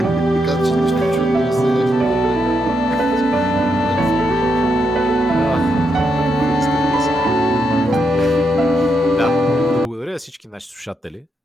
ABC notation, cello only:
X:1
M:3/4
L:1/8
Q:1/4=91
K:Edor
V:1 name="Cello"
G4 G2 | F E D C D2 | E G F2 E C | D B, C D F C |
D2 B, C D E |]